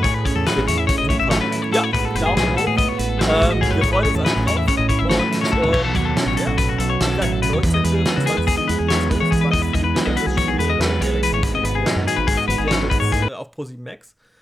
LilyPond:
<<
  \new Staff \with { instrumentName = "Clean electric guitar" } { \time 9/8 \key a \lydian \tempo 4. = 95 cis''16 b'16 cis''16 a'16 b'8 cis''16 e''16 cis''16 dis''16 cis''16 e''16 cis''16 b'8 cis''16 a'16 cis''16 | b'16 a'16 b'16 gis'16 gis'8 a'16 gis'16 dis''16 cis''16 b'16 a'16 b'16 cis''8 dis''16 gis'16 b'16 | cis''16 b'16 cis''16 a'16 b'8 cis''16 e''16 cis''16 dis''16 cis''16 e''16 cis''16 b'8 cis''16 a'16 cis''16 | cis''16 a'16 cis''16 a'8 cis''16 a'16 fis'16 b'16 fis'16 a'16 cis''16 a'8 cis''16 a'16 b'16 cis''16 |
b'16 dis''16 b'16 gis'8 fis'16 gis'16 b'16 gis'16 dis''16 b'16 gis'16 cis''8 b'16 cis''16 gis'16 b'16 | dis''16 b'16 dis''16 b'8 dis''16 b'16 gis'16 cis''16 gis'16 b'16 dis''16 b'8 cis''16 a'16 b'16 cis''16 | b'16 dis''16 b'16 gis'8 fis'16 gis'16 b'16 gis'16 dis''16 b'16 gis'16 cis''8 b'16 cis''16 gis'16 b'16 | }
  \new Staff \with { instrumentName = "Clean electric guitar" } { \time 9/8 \key a \lydian << { gis'8 cis'8 gis'8 e'8 cis'8 e'4 e'8 fis'8 | <gis b fis' b'>8 b8 b'8 fis'8 b8 fis'4 fis'8 cis''8 | gis'8 cis'8 gis'8 e'8 cis'8 e'4 e'8 fis'8 | r4 cis'8 a'4. cis'4. |
r4 b8 gis'4. b4. | r4 b8 fis'4. b4. | r4 dis'8 fis'2. | } \\ { a,2. a4 a,8 | a,2. gis4 a,8 | a,2. a4 a,8 | b,8 fis4. b,8 fis4 fis8 b,8 |
e,8 gis4. e,8 gis4 gis8 e,8 | e,8 gis4. e,8 gis4 gis8 e,8 | gis,8 b4. gis,8 b8 fis,8 gis,8 a,8 | } >> }
  \new Staff \with { instrumentName = "Fingered electric bass" } { \clef bass \time 9/8 \key a \lydian a,8 r16 e,16 r16 a,,16 e,8 r16 a,,16 a,16 gis,,8 r4 r16 | a,,16 r16 fis,,8 b,,8 r16 a,8 r16 a,,4 a,,8. fis,16 | a,,8 r16 e,16 r16 a,,16 e,8 r16 a,,16 a,16 gis,,8 r4 r16 | b,,8 dis,8 r16 a,,16 r16 a,,8. b,,8 b,,8 a,,8. dis,16 |
e,8 e,8 r16 cis16 r16 e,8 r16 e,16 e,4 e8. | e,8 e,8 r16 b,,16 r16 b,,8. e,8 e,8 b,,8. a,,16 | gis,,8 gis,,8 r16 fis,16 r16 gis,,8 r16 gis,,16 gis,,4 gis,8. | }
  \new DrumStaff \with { instrumentName = "Drums" } \drummode { \time 9/8 <hh bd>8 <hh bd>8 <hh sn>8 hh8 <hh bd>8 <hh bd>8 <hh sn>8 hh8 hh8 | <hh bd>8 hh8 <hh sn>8 hh8 <hh bd>8 hh8 <hh sn>8 <hh bd>8 <hh bd sn>8 | <hh bd>8 <hh bd>8 <hh sn>8 hh8 <hh bd>8 <hh bd>8 <hh sn>8 <hh sn>16 sn16 bd16 tomfh16 | <cymc bd>8 <hh bd>8 <hh sn>8 hh8 <hh bd>8 hh8 <hh sn>8 hh8 hh8 |
<hh bd>8 hh8 <hh sn>8 hh8 <hh bd>8 hh8 <hh sn>8 <hh bd>8 <hh bd>8 | <hh bd>8 <hh bd>8 <hh sn>8 hh8 <hh bd>8 hh8 <hh sn>8 hh8 hh8 | <hh bd>8 hh8 <hh sn>8 hh8 <hh bd>8 hh8 <hh sn>8 <hh bd>8 <hh bd>8 | }
>>